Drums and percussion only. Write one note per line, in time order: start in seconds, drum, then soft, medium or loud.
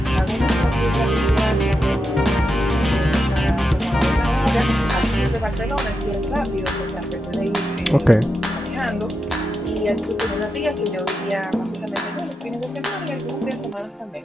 0.05 closed hi-hat soft
0.05 closed hi-hat medium
0.17 kick medium
0.17 closed hi-hat soft
0.17 high bongo medium
0.27 snare medium
0.27 closed hi-hat medium
0.40 closed hi-hat soft
0.40 high conga medium
0.49 snare loud
0.49 clap loud
0.49 closed hi-hat soft
0.49 closed hi-hat medium
0.49 low conga medium
0.62 kick medium
0.62 closed hi-hat soft
0.72 closed hi-hat medium
0.85 closed hi-hat soft
0.94 closed hi-hat soft
0.94 closed hi-hat medium
1.06 closed hi-hat soft
1.16 snare soft
1.16 closed hi-hat medium
1.16 high bongo medium
1.28 kick medium
1.28 closed hi-hat soft
1.38 snare loud
1.38 clap loud
1.38 closed hi-hat medium
1.38 closed hi-hat soft
1.51 closed hi-hat soft
1.51 high bongo medium
1.60 closed hi-hat medium
1.73 kick loud
1.73 closed hi-hat soft
1.73 high conga medium
1.82 kick loud
1.82 closed hi-hat soft
1.82 closed hi-hat medium
1.94 closed hi-hat soft
1.94 high bongo medium
2.04 closed hi-hat medium
2.17 closed hi-hat soft
2.17 high conga medium
2.26 snare loud
2.26 clap loud
2.26 closed hi-hat soft
2.26 closed hi-hat medium
2.26 low conga medium
2.39 kick medium
2.39 closed hi-hat soft
2.48 closed hi-hat medium
2.48 high conga medium
2.61 closed hi-hat soft
2.70 closed hi-hat medium
2.70 closed hi-hat soft
2.83 snare soft
2.83 closed hi-hat soft
2.92 closed hi-hat medium
2.92 high bongo medium
2.92 low conga medium
3.05 closed hi-hat soft
3.05 high conga medium
3.14 snare loud
3.14 clap medium
3.14 closed hi-hat medium
3.14 closed hi-hat soft
3.27 closed hi-hat soft
3.36 closed hi-hat medium
3.36 low conga medium
3.49 kick medium
3.49 closed hi-hat soft
3.49 high bongo medium
3.58 closed hi-hat soft
3.58 closed hi-hat medium
3.71 kick medium
3.71 closed hi-hat soft
3.71 high bongo medium
3.80 snare medium
3.80 closed hi-hat medium
3.92 closed hi-hat soft
3.92 high conga medium
4.02 snare loud
4.02 clap loud
4.02 closed hi-hat medium
4.02 closed hi-hat soft
4.02 low conga medium
4.15 kick medium
4.15 closed hi-hat soft
4.25 closed hi-hat medium
4.25 high conga medium
4.37 closed hi-hat soft
4.46 snare loud
4.46 closed hi-hat soft
4.46 closed hi-hat medium
4.59 snare loud
4.59 closed hi-hat soft
4.59 closed hi-hat medium
4.68 snare loud
4.68 closed hi-hat medium
4.68 high bongo medium
4.81 closed hi-hat soft
4.90 clap loud
4.90 closed hi-hat soft
4.92 closed hi-hat medium
5.03 snare loud
5.03 closed hi-hat soft
5.03 closed hi-hat medium
5.03 high bongo medium
5.12 closed hi-hat medium
5.25 closed hi-hat soft
5.25 closed hi-hat medium
5.25 high bongo medium
5.25 high conga medium
5.35 closed hi-hat soft
5.35 closed hi-hat medium
5.47 closed hi-hat soft
5.57 closed hi-hat medium
5.69 closed hi-hat soft
5.79 clap medium
5.79 closed hi-hat soft
5.79 closed hi-hat medium
5.92 closed hi-hat soft
6.01 closed hi-hat medium
6.13 closed hi-hat soft
6.23 closed hi-hat soft
6.23 closed hi-hat medium
6.36 snare soft
6.36 closed hi-hat soft
6.45 closed hi-hat medium
6.58 closed hi-hat soft
6.67 clap medium
6.67 closed hi-hat medium
6.67 closed hi-hat soft
6.80 closed hi-hat soft
6.89 closed hi-hat medium
7.02 closed hi-hat soft
7.12 closed hi-hat soft
7.12 closed hi-hat medium
7.24 closed hi-hat soft
7.34 snare medium
7.34 closed hi-hat medium
7.46 closed hi-hat soft
7.55 clap loud
7.55 closed hi-hat medium
7.55 closed hi-hat soft
7.69 closed hi-hat soft
7.78 closed hi-hat medium
7.90 closed hi-hat soft
8.00 closed hi-hat soft
8.00 closed hi-hat medium
8.13 closed hi-hat soft
8.22 snare soft
8.22 closed hi-hat medium
8.35 closed hi-hat soft
8.44 clap loud
8.44 closed hi-hat medium
8.44 closed hi-hat soft
8.57 closed hi-hat soft
8.66 closed hi-hat medium
8.79 closed hi-hat soft
8.88 closed hi-hat medium
8.88 closed hi-hat soft
9.01 closed hi-hat soft
9.10 closed hi-hat medium
9.23 closed hi-hat soft
9.32 clap loud
9.32 closed hi-hat soft
9.32 closed hi-hat medium
9.45 closed hi-hat soft
9.54 closed hi-hat medium
9.67 closed hi-hat soft
9.76 closed hi-hat soft
9.76 closed hi-hat medium
9.89 snare soft
9.89 closed hi-hat soft
9.98 closed hi-hat medium
10.11 closed hi-hat soft
10.20 clap loud
10.20 closed hi-hat soft
10.20 closed hi-hat medium
10.33 closed hi-hat soft
10.42 closed hi-hat medium
10.55 closed hi-hat soft
10.64 closed hi-hat medium
10.64 closed hi-hat soft
10.77 closed hi-hat soft
10.86 closed hi-hat medium
10.99 closed hi-hat soft
11.08 clap loud
11.08 closed hi-hat soft
11.08 closed hi-hat medium
11.21 closed hi-hat soft
11.21 closed hi-hat medium
11.30 closed hi-hat medium
11.43 closed hi-hat soft
11.43 closed hi-hat medium
11.53 snare medium
11.53 closed hi-hat soft
11.53 closed hi-hat medium
11.65 closed hi-hat soft
11.75 closed hi-hat medium
11.87 closed hi-hat soft
11.96 clap loud
11.96 closed hi-hat medium
11.96 closed hi-hat soft
12.09 closed hi-hat soft
12.19 closed hi-hat medium
12.31 closed hi-hat soft
12.41 closed hi-hat medium
12.41 closed hi-hat soft
12.53 closed hi-hat soft
12.62 closed hi-hat medium
12.75 closed hi-hat soft
12.85 clap medium
12.85 closed hi-hat medium
12.85 closed hi-hat soft
12.98 closed hi-hat soft
13.07 closed hi-hat medium
13.20 closed hi-hat soft
13.29 closed hi-hat medium
13.29 closed hi-hat soft
13.42 snare soft
13.42 closed hi-hat soft
13.51 closed hi-hat medium
13.64 closed hi-hat soft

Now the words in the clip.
Tarragona es una ciudad que queda como a, es a- como a una hora al sur de Barcelona, es bien rápido, o sea, se puede ir eh, Ok. manejando. Y entonces tenía una tía que yo vivía básicamente allá los fines de semana y algunos días de semana también.